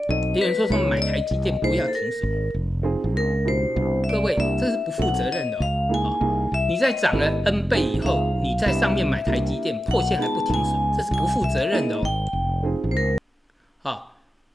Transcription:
0.09 0.33 B1 medium
0.09 0.48 C4 medium
0.09 0.48 D#4 soft
0.09 0.48 F#4 medium
0.09 0.48 A4 medium
0.09 0.41 D#5 loud
0.41 0.69 B4 medium
0.70 1.19 C#2 medium
0.70 1.09 B3 medium
0.70 1.09 D#4 medium
0.70 1.09 F4 medium
0.70 1.09 G#4 medium
0.70 0.97 C#5 medium
0.97 1.01 D5 medium
1.02 1.64 D#5 loud
1.31 1.56 C2 loud
1.62 1.78 C2 medium
1.62 1.86 A#3 medium
1.62 1.86 D#4 medium
1.62 1.86 E4 medium
1.62 1.87 G#4 medium
1.62 1.89 C5 medium
1.88 1.93 A4 medium
1.95 2.51 A#4 medium
2.23 2.48 G#1 medium
2.54 2.95 F1 medium
2.83 3.30 C4 medium
2.83 3.31 D#4 medium
2.83 3.31 F4 medium
2.83 3.31 G#4 medium
3.04 3.15 A1 medium
3.15 3.64 C#2 medium
3.15 3.47 A#4 medium
3.45 3.84 B2 medium
3.45 3.74 D4 medium
3.45 3.74 E4 medium
3.45 3.75 G4 medium
3.45 3.99 C5 medium
3.76 4.25 C2 loud
3.76 4.00 B3 medium
3.76 4.00 D4 medium
3.76 4.00 E4 medium
3.76 4.00 G4 medium
4.04 4.08 E5 medium
4.09 4.40 D5 medium
4.37 4.62 C2 loud
4.37 4.76 A#3 medium
4.37 4.76 D4 medium
4.37 4.76 E4 medium
4.37 4.76 G4 medium
4.37 5.02 E5 medium
4.98 5.24 B1 medium
4.98 5.37 C4 medium
4.98 5.37 D#4 medium
4.98 5.37 F#4 medium
4.98 5.37 A4 medium
4.98 5.32 F#5 medium
5.32 5.62 D#5 medium
5.60 6.09 C#2 loud
5.60 5.92 F5 loud
5.89 6.19 A#3 medium
5.89 6.19 D#4 medium
5.89 6.20 E4 medium
5.89 6.20 G#4 medium
5.94 6.49 G#5 loud
6.21 6.46 C2 loud
6.21 6.45 A#3 medium
6.21 6.45 D#4 medium
6.21 6.45 E4 medium
6.21 6.45 G#4 medium
6.52 6.68 C2 loud
6.52 6.84 E5 loud
6.84 7.40 D#5 medium
7.13 7.44 G#1 medium
7.13 7.37 B3 medium
7.13 7.37 E4 medium
7.13 7.37 G4 medium
7.13 7.37 A4 medium
7.44 7.84 F1 loud
7.74 8.03 C4 medium
7.74 8.03 D#4 medium
7.74 8.03 F4 medium
7.74 8.04 G#4 medium
7.94 8.02 A1 medium
8.02 8.36 C#2 medium
8.02 8.43 C4 medium
8.02 8.43 D#4 medium
8.02 8.43 F4 medium
8.02 8.44 G#4 medium
8.02 8.06 E5 medium
8.02 8.68 F5 medium
8.36 8.60 B1 medium
8.66 9.15 C2 loud
8.66 9.04 B3 medium
8.66 9.05 D4 medium
8.66 9.05 E4 medium
8.66 9.05 G4 medium
8.66 9.93 E5 medium
9.27 9.51 C2 loud
9.27 9.66 A#3 medium
9.27 9.66 D4 medium
9.27 9.66 E4 medium
9.27 9.66 G4 medium
9.88 10.13 B1 loud
9.88 10.21 F#5 medium
10.18 11.07 G#3 medium
10.18 10.47 B3 medium
10.18 10.48 D#4 medium
10.18 10.48 F4 medium
10.18 10.52 A5 medium
10.49 10.99 C#2 medium
10.49 10.88 B3 medium
10.49 10.88 D#4 medium
10.49 10.88 F4 medium
10.49 10.88 G#4 medium
10.54 11.12 G#5 loud
11.11 11.36 C2 loud
11.11 11.44 G#5 medium
11.41 11.57 C2 medium
11.41 11.74 E5 medium
11.72 11.96 A#3 medium
11.72 11.97 D#4 medium
11.72 11.97 E4 medium
11.72 11.97 G#4 medium
11.72 12.05 D#5 medium
12.03 12.27 G#1 loud
12.03 12.61 G5 medium
12.33 12.74 F1 medium
12.63 13.10 C4 medium
12.63 13.10 D#4 medium
12.63 13.11 F4 medium
12.63 13.11 G#4 medium
12.84 12.94 A1 medium
12.91 13.18 C#2 medium
12.91 12.95 C5 medium
12.97 13.18 A#4 medium

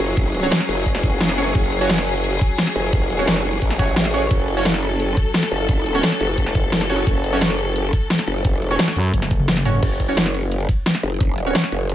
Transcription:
0.00 0.50 F#1 medium
0.00 9.79 F#3 medium
0.00 9.79 C#4 medium
0.00 4.29 G#4 medium
0.17 kick loud
0.17 closed hi-hat medium
0.34 closed hi-hat medium
0.43 0.57 C#4 medium
0.43 0.56 F#4 medium
0.43 0.57 C#5 loud
0.52 snare loud
0.52 closed hi-hat loud
0.60 snare soft
0.69 1.54 F#1 loud
0.69 closed hi-hat medium
0.86 kick medium
0.86 closed hi-hat medium
0.95 snare soft
1.03 kick loud
1.03 closed hi-hat medium
1.21 snare loud
1.21 closed hi-hat medium
1.29 snare soft
1.38 1.51 C#4 medium
1.38 1.51 F#4 medium
1.38 1.51 C#5 medium
1.38 closed hi-hat medium
1.55 2.40 F#1 loud
1.55 kick loud
1.55 closed hi-hat medium
1.72 closed hi-hat medium
1.81 1.89 C#4 medium
1.81 1.89 F#4 medium
1.81 1.89 C#5 loud
1.90 snare loud
1.90 closed hi-hat medium
1.98 snare soft
2.07 closed hi-hat medium
2.24 closed hi-hat medium
2.41 kick loud
2.41 closed hi-hat medium
2.58 snare loud
2.58 closed hi-hat medium
2.67 snare soft
2.76 3.26 F#1 loud
2.76 closed hi-hat medium
2.93 kick loud
2.93 closed hi-hat medium
3.10 closed hi-hat medium
3.19 3.32 C#4 medium
3.19 3.32 F#4 medium
3.19 3.32 C#5 loud
3.27 3.43 F#1 loud
3.27 snare loud
3.27 closed hi-hat medium
3.36 snare soft
3.45 3.60 F#1 loud
3.45 closed hi-hat medium
3.62 4.29 A1 loud
3.62 kick medium
3.62 closed hi-hat medium
3.71 snare soft
3.79 3.93 C#4 medium
3.79 3.93 F#4 medium
3.79 3.93 C#5 medium
3.79 kick loud
3.79 closed hi-hat medium
3.96 snare loud
3.96 closed hi-hat medium
4.05 snare soft
4.14 4.27 C#4 medium
4.14 4.27 F#4 medium
4.14 4.27 C#5 loud
4.14 closed hi-hat medium
4.31 5.16 F#1 loud
4.31 9.80 A4 medium
4.31 kick loud
4.31 closed hi-hat medium
4.48 closed hi-hat medium
4.57 4.65 C#4 medium
4.57 4.65 F#4 medium
4.57 4.65 C#5 loud
4.65 snare loud
4.65 closed hi-hat medium
4.74 snare soft
4.83 closed hi-hat medium
5.00 closed hi-hat medium
5.17 kick loud
5.17 closed hi-hat medium
5.34 snare loud
5.34 closed hi-hat medium
5.43 snare soft
5.52 6.02 F#1 loud
5.52 closed hi-hat medium
5.69 kick loud
5.69 closed hi-hat medium
5.86 closed hi-hat medium
5.95 6.08 C#4 medium
5.95 6.08 F#4 medium
5.95 6.08 C#5 loud
6.03 snare loud
6.03 closed hi-hat medium
6.12 snare soft
6.21 7.05 F#1 loud
6.21 closed hi-hat medium
6.38 kick medium
6.38 closed hi-hat medium
6.46 snare soft
6.55 kick loud
6.55 closed hi-hat medium
6.72 snare loud
6.72 closed hi-hat loud
6.81 snare soft
6.90 7.03 C#4 medium
6.90 7.03 F#4 medium
6.90 7.03 C#5 medium
6.90 closed hi-hat medium
7.07 7.92 F#1 loud
7.07 kick loud
7.07 closed hi-hat medium
7.24 closed hi-hat medium
7.33 7.41 C#4 medium
7.33 7.41 F#4 medium
7.33 7.41 C#5 loud
7.41 snare loud
7.41 closed hi-hat loud
7.50 snare soft
7.59 closed hi-hat medium
7.76 closed hi-hat loud
7.93 kick loud
7.93 closed hi-hat medium
8.10 snare loud
8.10 closed hi-hat loud
8.19 snare soft
8.27 8.78 F#1 medium
8.27 closed hi-hat medium
8.45 kick loud
8.45 closed hi-hat loud
8.62 closed hi-hat medium
8.71 8.84 C#4 medium
8.71 8.84 F#4 medium
8.71 8.84 C#5 loud
8.79 snare loud
8.79 closed hi-hat loud
8.88 snare soft
8.96 9.12 F#2 loud
8.96 closed hi-hat medium
9.14 9.81 F#1 medium
9.14 kick medium
9.14 closed hi-hat loud
9.14 high tom medium
9.22 snare soft
9.22 high tom medium
9.31 kick loud
9.31 closed hi-hat medium
9.40 mid tom medium
9.48 snare loud
9.48 closed hi-hat loud
9.48 mid tom medium
9.57 snare soft
9.65 9.79 C#4 medium
9.65 9.79 F#4 medium
9.65 9.79 C#5 medium
9.65 closed hi-hat medium
9.65 mid tom loud
9.74 mid tom medium
9.83 10.67 F#1 loud
9.83 kick loud
9.83 closed hi-hat loud
9.83 crash loud
10.00 kick medium
10.00 closed hi-hat medium
10.08 10.17 C#4 medium
10.08 10.17 F#4 medium
10.08 10.17 C#5 loud
10.17 snare loud
10.17 closed hi-hat loud
10.26 snare medium
10.34 closed hi-hat medium
10.52 closed hi-hat loud
10.60 closed hi-hat soft
10.69 kick loud
10.69 closed hi-hat medium
10.86 snare loud
10.86 closed hi-hat loud
10.95 snare medium
10.95 closed hi-hat soft
11.03 11.54 F#1 loud
11.03 closed hi-hat medium
11.21 kick loud
11.21 closed hi-hat medium
11.38 closed hi-hat medium
11.46 11.60 C#4 medium
11.46 11.60 F#4 medium
11.46 11.60 C#5 loud
11.55 snare loud
11.55 closed hi-hat loud
11.64 snare soft
11.72 11.95 F#1 loud
11.72 closed hi-hat medium
11.90 closed hi-hat medium

